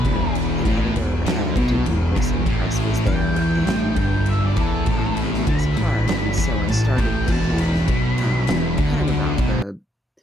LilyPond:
<<
  \new Staff \with { instrumentName = "Lead electric guitar" } { \time 4/4 \key e \minor \tempo 4 = 100 b'8 r2. r8 | r4 g''4. g''8 e''16 d''16 a'8~ | a'8 r8 b''2 a''16 a''16 g''8 | a''8 b''2. r8 | }
  \new Staff \with { instrumentName = "Distorted electric guitar" } { \clef bass \time 4/4 \key e \minor e,4 a,8 e,8 d8 b,8 e,8 e,8 | a,4 e4 a,8 g,4 e8 | a,4 d8 a,8 g,8 e8 a,8 a,8 | e,4 b,4 e,8 d4 b,8 | }
  \new Staff \with { instrumentName = "Distorted electric guitar" } { \clef bass \time 4/4 \key e \minor e,4 a,8 e,8 d8 b,8 e,8 e,8 | a,4 e4 a,8 g,4 e8 | a,4 d8 a,8 g,8 e8 a,8 a,8 | e,4 b,4 e,8 d4 b,8 | }
  \new Staff \with { instrumentName = "Distorted electric guitar" } { \clef bass \time 4/4 \key e \minor e,4 a,8 e,8 d8 b,8 e,8 e,8 | a,4 e4 a,8 g,4 e8 | a,4 d8 a,8 g,8 e8 a,8 a,8 | e,4 b,4 e,8 d4 b,8 | }
  \new Staff \with { instrumentName = "Fingered electric bass" } { \clef bass \time 4/4 \key e \minor e,,4 a,,8 e,,8 d,8 b,,8 e,,8 e,,8 | a,,4 e,4 a,,8 g,,4 e,8 | a,,4 d,8 a,,8 g,,8 e,8 a,,8 a,,8 | e,,4 b,,4 e,,8 d,4 b,,8 | }
  \new DrumStaff \with { instrumentName = "Drums" } \drummode { \time 4/4 <bd cymr>8 cymr8 <bd cymr>8 cymr8 <cymr sn>8 <bd cymr>8 cymr8 <bd cymr>8 | <bd cymr>8 cymr16 sn16 <bd cymr>8 cymr8 <cymr sn>8 <bd cymr>8 cymr8 <bd cymr>8 | <bd cymr>8 cymr16 sn16 <bd cymr>8 cymr8 <cymr sn>8 <bd cymr>8 cymr8 <bd cymr>8 | <cymc bd>8 cymr16 sn16 <bd cymr>8 cymr8 <cymr sn>8 <bd cymr>8 cymr8 <bd cymr>8 | }
>>